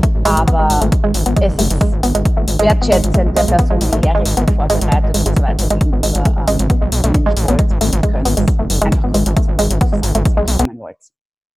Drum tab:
HH |x-oxx-oxx-oxx-ox|x-oxx-oxx-oxx-ox|x-oxx-oxx-oxx-ox|x-oxx-oxx-oxx-ox|
BD |o---o---o---o---|o---o---o---o---|o---o---o---o---|o---o---o---o---|

HH |x-oxx-oxx-oxx-ox|x-oxx-oxx-oxx-ox|
BD |o---o---o---o---|o---o---o---o---|